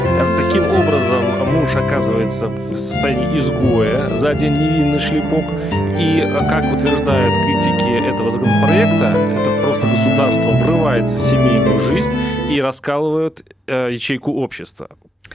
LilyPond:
<<
  \new Staff \with { instrumentName = "Violin" } { \time 6/8 \key c \major \tempo 4. = 87 c''4 d''8 e''4 d''8 | c''4. r4. | \key d \minor f''8 d''4 cis''8 d''8 e''8 | f''2~ f''8 r8 |
bes''8 g''4 fis''8 g''8 a''8 | bes''2~ bes''8 r8 | \key a \minor gis''8 e''4 b'8 c''8 d''8 | e''2~ e''8 r8 |
d''4 c''8 b'8 a'4 | }
  \new Staff \with { instrumentName = "Grand piano" } { \time 6/8 \key c \major f,8 a8 <f' c''>8 g,8 g8 <f' b'>8 | c,8 g,8 <g e' c''>8 <g e' c''>8 g8 <g e' c''>8 | \key d \minor d,8 f8 <f' a'>8 a,,8 g8 <e' a'>8 | d,8 a8 d'8 a'8 d'8 a'8 |
g,8 bes8 <d' g'>8 d,8 c'8 <d' a'>8 | g,8 bes8 d'8 bes'8 d'8 bes'8 | \key a \minor gis,8 d'8 e'8 b'8 d''8 b'8 | a,8 c'8 <e' a'>8 b,,8 d'8 <e' gis'>8 |
c,8 c'8 <e' a'>8 d,8 b8 <f' b'>8 | }
  \new Staff \with { instrumentName = "Cello" } { \clef bass \time 6/8 \key c \major f'2. | e'2~ e'16 r8. | \key d \minor d4. e4. | f4. g8 f8 e8 |
d4. d4. | d8 e8 f8 g4. | \key a \minor e4. d4. | c8 d8 e8 gis4. |
a4. b4. | }
>>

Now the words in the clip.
таким образом, муж оказывается в состоянии изгоя за один невинный шлепок. И, э, как утверждают критики этого законопроекта, это просто государство врывается в семейную жизнь и раскалывает э, ячейку общества.